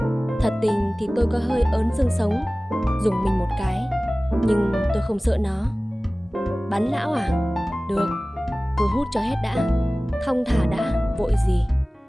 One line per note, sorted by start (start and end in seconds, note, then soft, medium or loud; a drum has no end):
0.00 0.39 C3 medium
0.00 0.77 A3 soft
0.00 0.77 C4 soft
0.00 0.78 D4 soft
0.00 0.78 E4 medium
0.04 0.28 A4 medium
0.29 0.41 C5 medium
0.39 0.79 A2 medium
0.39 0.43 D#5 soft
0.44 0.69 E5 medium
0.68 1.05 A5 medium
0.80 1.05 F2 medium
1.07 2.39 G3 medium
1.07 2.39 A3 soft
1.07 2.39 D4 soft
1.07 2.39 D#4 medium
1.07 muted upright bass stroke soft
1.21 1.60 D#2 medium
1.50 1.62 G#5 medium
1.61 2.01 D2 medium
1.65 1.90 A5 medium
1.90 2.03 C5 medium
2.02 2.41 F2 medium
2.07 2.31 D#5 medium
2.31 2.43 G5 medium
2.42 2.82 F#2 medium
2.47 2.71 A5 medium
2.70 4.01 A3 medium
2.70 4.01 C4 soft
2.70 4.01 D#4 medium
2.70 2.84 C6 medium
2.83 3.22 B1 medium
2.87 3.11 D6 medium
3.12 3.24 B5 medium
3.23 3.62 A1 medium
3.27 3.51 A5 medium
3.51 3.64 G#5 medium
3.63 4.03 B1 medium
3.67 3.91 F#5 medium
3.91 4.04 F5 medium
4.03 4.42 C2 medium
4.08 4.32 E5 medium
4.31 4.82 A3 medium
4.31 4.83 A#3 soft
4.31 4.83 D4 soft
4.31 4.83 E4 medium
4.31 4.45 G4 medium
4.43 4.83 A#1 loud
4.48 4.72 A#4 medium
4.73 4.86 D5 medium
4.84 5.09 C2 medium
4.89 5.04 E5 medium
5.11 muted upright bass stroke soft
5.24 5.64 D2 medium
5.64 6.04 A2 medium
6.04 6.30 F2 medium
6.32 7.23 G3 soft
6.32 7.23 C#4 soft
6.32 7.24 F4 medium
6.32 6.47 C5 medium
6.32 muted upright bass stroke soft
6.46 6.85 G2 medium
6.50 6.74 C#5 medium
6.76 6.88 D#5 medium
6.86 7.25 A2 medium
6.92 7.15 F5 medium
7.17 7.28 G5 loud
7.27 7.66 D2 medium
7.27 7.58 F3 soft
7.27 7.58 C4 soft
7.27 7.59 E4 soft
7.32 7.55 F5 medium
7.56 7.68 A5 medium
7.67 7.92 E2 medium
7.72 7.96 C6 medium
7.94 8.07 F3 soft
7.94 8.07 C4 soft
7.94 8.08 E4 soft
7.94 8.09 E6 loud
7.94 muted upright bass stroke soft
8.08 8.47 D2 medium
8.08 8.35 D6 medium
8.36 8.49 F5 medium
8.48 8.87 C2 medium
8.52 8.76 A5 medium
8.78 8.89 C6 loud
8.88 9.27 G1 medium
8.88 9.16 B5 medium
9.16 9.29 A5 medium
9.28 9.68 A1 medium
9.28 9.56 G5 medium
9.55 10.06 F3 soft
9.55 10.07 A3 soft
9.55 10.07 B3 soft
9.55 10.07 E4 medium
9.55 9.94 E5 medium
9.68 10.08 B1 medium
10.09 10.34 D2 medium
10.13 10.49 D5 medium
10.35 muted upright bass stroke soft
10.49 10.74 C2 medium
10.49 11.13 E3 medium
10.49 11.14 A3 soft
10.49 11.14 A#3 soft
10.49 11.14 D4 medium
10.53 10.77 D#5 medium
10.75 10.91 E5 medium
10.75 muted upright bass stroke soft
10.89 11.03 A#1 medium
10.94 11.30 E5 medium
11.03 11.15 G1 medium
11.16 11.28 E1 medium
11.29 11.68 A1 medium
11.34 11.70 G5 medium
11.69 11.87 C2 medium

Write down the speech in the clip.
Thật tình thì tôi có hơi ớn dương sống, dùng mình một cái, nhưng tôi không sợ nó. Bắn lão à? Được, cứ hút cho hết đã, thông thả đã, vội gì.